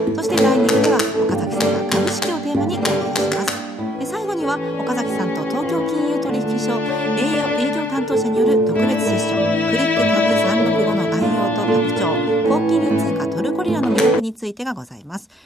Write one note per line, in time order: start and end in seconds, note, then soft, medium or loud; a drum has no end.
0.07 muted nylon-string guitar stroke medium
0.22 0.27 C#3 soft
0.22 0.26 E3 soft
0.22 0.26 A3 soft
0.22 0.24 C#4 soft
0.22 0.24 A4 medium
0.28 0.32 C#3 medium
0.28 0.32 E3 soft
0.28 0.32 E3 medium
0.28 0.32 A3 soft
0.28 0.32 A3 medium
0.28 0.33 C#4 medium
0.28 0.33 C#4 soft
0.28 0.33 E4 soft
0.28 0.33 A4 medium
0.33 0.36 C#3 medium
0.33 0.37 E3 soft
0.33 0.37 E3 medium
0.33 0.37 A3 medium
0.33 0.37 C#4 soft
0.33 0.37 C#4 medium
0.33 0.38 E4 medium
0.33 0.37 A4 medium
0.37 0.66 A2 medium
0.37 0.67 A2 medium
0.37 0.53 C#3 medium
0.37 0.68 E3 medium
0.37 0.54 E3 medium
0.37 0.68 A3 medium
0.37 0.54 A3 medium
0.37 0.54 C#4 medium
0.37 0.68 C#4 medium
0.37 0.69 E4 medium
0.37 0.54 A4 medium
0.37 clap medium
0.54 0.58 C#3 soft
0.54 0.58 E3 soft
0.54 0.58 A3 medium
0.54 0.58 C#4 medium
0.54 0.59 A4 medium
0.59 0.62 C#3 medium
0.59 0.62 E3 medium
0.59 0.63 A3 medium
0.59 0.63 C#4 medium
0.59 0.63 A4 medium
0.63 0.67 C#3 medium
0.63 0.67 E3 medium
0.63 0.67 A3 medium
0.63 0.67 C#4 medium
0.63 0.68 A4 medium
0.68 0.83 A2 medium
0.68 0.83 C#3 medium
0.68 0.83 E3 medium
0.68 0.84 E3 medium
0.68 0.83 A3 medium
0.68 0.84 A3 medium
0.68 0.83 C#4 medium
0.68 0.82 E4 medium
0.68 0.83 A4 medium
0.68 clap medium
0.84 0.98 E3 soft
0.84 0.99 A3 medium
0.84 0.99 A3 soft
0.84 0.99 C#4 medium
0.84 0.99 C#4 soft
0.84 0.99 E4 soft
0.84 0.99 A4 medium
0.84 clap medium
0.99 muted nylon-string guitar stroke medium
0.99 clap medium
1.14 1.31 E3 soft
1.14 1.30 A3 soft
1.14 1.31 A3 soft
1.14 1.30 C#4 medium
1.14 1.31 C#4 soft
1.14 1.30 E4 soft
1.14 1.30 A4 medium
1.29 1.46 G2 medium
1.29 1.46 D3 medium
1.29 1.46 G3 medium
1.29 1.46 A#3 medium
1.29 1.46 D4 medium
1.29 1.45 G4 medium
1.29 muted nylon-string guitar stroke medium
1.46 1.60 G3 soft
1.46 1.61 A#3 soft
1.46 1.61 D4 soft
1.46 1.61 G4 soft
1.52 1.55 D3 medium
1.52 1.55 G3 soft
1.52 1.55 A#3 medium
1.52 1.55 D4 medium
1.52 1.56 G4 medium
1.56 1.60 D3 medium
1.56 1.60 G3 medium
1.56 1.60 A#3 medium
1.56 1.60 D4 medium
1.56 1.60 G4 medium
1.60 1.76 G2 medium
1.60 1.76 D3 medium
1.60 1.76 G3 medium
1.60 1.76 G3 soft
1.60 1.76 A#3 medium
1.60 1.77 A#3 soft
1.60 1.75 D4 medium
1.60 1.76 D4 soft
1.60 1.75 G4 medium
1.60 1.76 G4 soft
1.60 clap medium
1.76 1.91 G3 soft
1.76 1.92 G3 soft
1.76 1.91 A#3 soft
1.76 1.92 A#3 soft
1.76 1.91 D4 soft
1.76 1.92 D4 soft
1.76 1.92 G4 medium
1.76 1.92 G4 soft
1.91 2.07 G2 medium
1.91 2.07 D3 medium
1.91 2.07 G3 medium
1.91 2.08 A#3 medium
1.91 2.07 D4 medium
1.91 2.06 G4 medium
1.91 muted nylon-string guitar stroke medium
1.91 clap medium
2.07 2.23 G3 soft
2.07 2.24 G3 soft
2.07 2.23 A#3 soft
2.07 2.23 D4 medium
2.07 2.23 D4 soft
2.07 2.23 G4 medium
2.07 2.22 G4 soft
2.07 clap medium
2.22 2.54 G3 soft
2.22 2.55 A#3 soft
2.22 2.54 D4 soft
2.22 2.54 G4 soft
2.22 muted nylon-string guitar stroke medium
2.22 clap medium
2.55 2.70 G2 medium
2.55 2.70 D3 medium
2.55 2.70 G3 medium
2.55 2.69 A#3 medium
2.55 2.68 D4 medium
2.55 2.68 G4 medium
2.55 muted nylon-string guitar stroke medium
2.69 2.75 D3 soft
2.69 2.84 G3 soft
2.69 2.76 G3 medium
2.69 2.84 A#3 soft
2.69 2.76 A#3 medium
2.69 2.85 D4 soft
2.69 2.76 D4 medium
2.69 2.85 G4 soft
2.69 2.76 G4 medium
2.77 2.80 D3 medium
2.77 2.81 G3 medium
2.77 2.80 A#3 medium
2.77 2.81 D4 medium
2.77 2.81 G4 medium
2.81 2.85 D3 medium
2.81 2.85 G3 medium
2.81 3.00 G3 soft
2.81 2.85 A#3 medium
2.81 2.85 D4 medium
2.81 2.86 G4 medium
2.86 3.01 G2 medium
2.86 3.01 D3 medium
2.86 3.01 G3 medium
2.86 3.01 A#3 soft
2.86 3.01 A#3 medium
2.86 2.99 D4 soft
2.86 3.01 D4 medium
2.86 2.99 G4 soft
2.86 3.00 G4 medium
2.86 clap medium
3.00 3.16 G3 soft
3.00 3.16 A#3 soft
3.00 3.17 A#3 soft
3.00 3.16 D4 soft
3.00 3.17 D4 medium
3.00 3.16 G4 soft
3.00 3.16 G4 medium
3.16 3.32 G2 medium
3.16 3.32 D3 medium
3.16 3.32 G3 medium
3.16 3.33 A#3 medium
3.16 3.32 D4 medium
3.16 3.31 G4 medium
3.16 muted nylon-string guitar stroke soft
3.16 clap medium
3.32 3.48 G3 soft
3.32 3.47 G3 soft
3.32 3.48 A#3 soft
3.32 3.47 A#3 soft
3.32 3.47 D4 soft
3.32 3.46 G4 soft
3.32 3.48 G4 medium
3.32 clap medium
3.48 3.79 G3 soft
3.48 3.79 A#3 soft
3.48 3.79 D4 soft
3.48 3.78 G4 soft
3.48 muted nylon-string guitar stroke medium
3.48 clap medium
3.79 5.01 A2 medium
3.79 6.28 C#4 medium
3.79 4.08 E4 medium
3.94 4.42 E3 medium
4.09 4.24 F4 medium
4.24 4.72 G4 medium
4.40 4.57 E3 medium
4.40 4.86 A4 medium
4.57 5.21 E3 medium
4.74 5.24 D4 soft
4.87 5.00 A#4 medium
5.00 6.26 A2 medium
5.00 5.14 A4 medium
5.10 5.45 G4 medium
5.15 5.80 A4 medium
5.21 5.65 E3 soft
5.47 5.62 G4 medium
5.62 5.81 E3 medium
5.62 5.78 F4 medium
5.78 6.29 E3 medium
5.78 6.26 E4 medium
5.98 6.24 D4 soft
6.25 6.89 D3 medium
6.25 8.60 D4 loud
6.25 7.19 F4 medium
6.29 6.43 A3 soft
6.44 6.60 A3 medium
6.60 7.04 A3 soft
6.88 7.50 D3 medium
6.88 7.33 C#5 medium
7.04 7.66 A3 medium
7.21 7.50 F4 soft
7.33 7.42 D5 medium
7.43 7.47 C#5 medium
7.43 7.97 D5 medium
7.51 8.43 D3 medium
7.67 8.28 A3 soft
7.97 8.11 A#4 medium
8.12 8.59 A2 medium
8.12 8.67 A4 medium
8.28 8.75 A3 medium
8.36 8.44 G4 medium
8.43 8.60 C#3 medium
8.43 8.74 F4 medium
8.59 8.75 A#2 medium
8.70 8.76 A#4 medium
8.74 9.97 A3 medium
8.74 8.90 D4 soft
8.74 8.84 E4 medium
8.74 9.68 E4 soft
8.74 9.05 A4 medium
8.74 muted nylon-string guitar stroke medium
8.83 8.92 D4 medium
8.90 8.96 D3 soft
8.90 8.96 A3 soft
8.90 9.53 D4 medium
8.90 8.94 D4 soft
8.90 11.23 E4 loud
8.90 8.93 E4 soft
8.90 8.97 E4 soft
8.97 9.00 D3 soft
8.97 9.00 A3 soft
8.97 9.01 D4 medium
8.97 9.01 E4 soft
9.01 9.05 D3 soft
9.01 9.05 A3 soft
9.01 9.06 D4 medium
9.01 9.06 E4 medium
9.06 9.37 A2 medium
9.06 9.37 D3 medium
9.06 9.37 A3 medium
9.06 9.37 D4 medium
9.06 9.37 E4 medium
9.06 9.22 A#4 medium
9.21 9.36 C#5 medium
9.36 9.67 A2 medium
9.36 9.67 D3 medium
9.36 9.97 E3 medium
9.36 9.67 A3 medium
9.36 9.68 D4 medium
9.36 9.68 E4 medium
9.36 9.81 D5 medium
9.53 10.15 D4 medium
9.68 9.98 E4 soft
9.68 muted nylon-string guitar stroke soft
9.81 9.99 A3 soft
9.81 9.99 D4 soft
9.81 9.98 E4 soft
9.81 9.96 E5 medium
9.97 11.07 A3 medium
9.97 10.44 D5 loud
9.97 muted nylon-string guitar stroke medium
10.14 10.19 A3 soft
10.14 10.20 D4 soft
10.14 10.75 D4 medium
10.14 10.20 E4 soft
10.20 10.24 D3 soft
10.20 10.24 A3 soft
10.20 10.24 D4 soft
10.20 10.25 E4 soft
10.25 10.28 D3 soft
10.25 10.29 A3 medium
10.25 10.29 D4 medium
10.25 10.29 E4 medium
10.29 10.59 A2 medium
10.29 10.59 D3 medium
10.29 10.59 A3 medium
10.29 10.60 D4 medium
10.29 10.60 E4 medium
10.29 11.21 E4 soft
10.44 10.91 C#5 medium
10.59 10.89 A2 medium
10.59 10.90 D3 medium
10.59 11.21 E3 medium
10.59 10.90 A3 medium
10.59 10.90 D4 medium
10.59 10.90 E4 medium
10.59 10.74 A#4 medium
10.74 10.92 D4 medium
10.74 11.21 A4 medium
10.91 11.07 G3 medium
10.91 muted nylon-string guitar stroke medium
11.07 11.23 A3 medium
11.07 11.21 A3 soft
11.07 11.21 D4 soft
11.07 11.22 E4 soft
11.21 11.52 A#2 medium
11.21 12.29 A#2 medium
11.21 11.52 F3 medium
11.21 11.52 A#3 medium
11.21 12.47 D4 medium
11.21 11.52 D4 medium
11.21 11.67 F4 loud
11.21 11.50 F4 medium
11.37 11.97 A#3 medium
11.52 11.56 F3 soft
11.52 11.57 A#3 soft
11.52 11.55 D4 soft
11.52 11.54 F4 soft
11.52 11.57 F4 soft
11.58 11.61 F3 soft
11.58 11.61 A#3 medium
11.58 11.62 D4 medium
11.58 11.62 F4 medium
11.62 11.66 F3 medium
11.62 11.66 A#3 medium
11.62 11.66 D4 medium
11.62 11.67 F4 medium
11.67 11.81 A#2 medium
11.67 11.81 F3 medium
11.67 11.81 A#3 medium
11.67 11.81 D4 medium
11.67 11.81 F4 medium
11.67 12.26 A4 medium
11.82 12.13 F3 medium
11.82 muted nylon-string guitar stroke medium
11.96 12.43 A#3 medium
11.96 12.12 A#3 soft
11.96 12.13 D4 soft
11.96 12.13 F4 soft
11.96 12.44 A#4 medium
12.13 12.29 C#3 medium
12.13 12.43 F3 soft
12.13 12.44 A#3 soft
12.13 12.44 D4 soft
12.13 12.44 F4 medium
12.27 12.44 A#2 medium
12.27 13.51 A4 medium
12.43 12.74 A2 medium
12.43 13.66 A2 medium
12.43 12.74 E3 medium
12.43 12.59 E3 soft
12.43 12.75 A3 medium
12.43 12.74 C#4 medium
12.43 13.52 C#4 medium
12.43 12.75 C#4 soft
12.43 12.73 E4 medium
12.60 13.05 E3 medium
12.74 12.80 A3 soft
12.74 12.80 C#4 soft
12.74 12.90 C#4 soft
12.74 12.81 E4 soft
12.80 12.84 E3 soft
12.80 12.84 A3 soft
12.80 12.85 C#4 soft
12.80 12.85 E4 soft
12.85 12.89 E3 medium
12.85 12.89 A3 medium
12.85 12.90 C#4 medium
12.85 12.90 E4 medium
12.90 13.04 A2 medium
12.90 13.04 E3 medium
12.90 13.05 A3 medium
12.90 13.05 C#4 medium
12.90 13.37 C#4 soft
12.90 13.05 E4 medium
13.05 13.21 E3 medium
13.05 muted nylon-string guitar stroke soft
13.21 13.85 E3 medium
13.21 13.36 A3 soft
13.21 13.37 C#4 soft
13.21 13.36 E4 soft
13.37 13.66 E3 soft
13.37 13.67 A3 soft
13.37 13.66 C#4 soft
13.37 13.67 C#4 soft
13.37 13.67 E4 soft
13.53 13.66 E4 soft
13.67 13.82 A2 medium
13.67 13.82 E3 medium
13.67 13.83 A3 medium
13.67 13.82 C#4 medium
13.67 13.81 E4 medium
13.67 muted nylon-string guitar stroke medium
13.83 13.88 C#3 soft
13.83 13.89 E3 soft
13.83 13.97 A3 soft
13.83 13.89 A3 medium
13.83 13.97 C#4 soft
13.83 13.89 C#4 medium
13.83 13.97 E4 soft
13.83 13.89 A4 medium
13.90 13.93 C#3 medium
13.90 13.93 E3 medium
13.90 13.94 A3 medium
13.90 13.94 C#4 medium
13.90 13.94 A4 medium
13.94 13.98 C#3 medium
13.94 13.98 E3 medium
13.94 13.99 A3 medium
13.94 13.99 C#4 medium
13.94 13.99 A4 medium
13.94 muted nylon-string guitar stroke medium
13.99 14.13 A2 medium
13.99 14.13 C#3 medium
13.99 14.14 E3 medium
13.99 14.14 A3 medium
13.99 14.14 C#4 medium
13.99 14.13 A4 medium
13.99 clap medium
14.13 14.21 E3 soft
14.13 14.21 A3 soft
14.13 14.21 C#4 soft
14.13 14.21 C#4 medium
14.13 14.21 E4 soft
14.13 14.21 A4 medium
14.13 clap soft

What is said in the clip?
そして第2部では岡崎さんが株式をテーマに講演します。最後には岡崎さんと東京金融取引所営業営業担当者による特別セッション。クリック株365の概要と特徴、高金利通貨トルコリラの魅力についてがございます。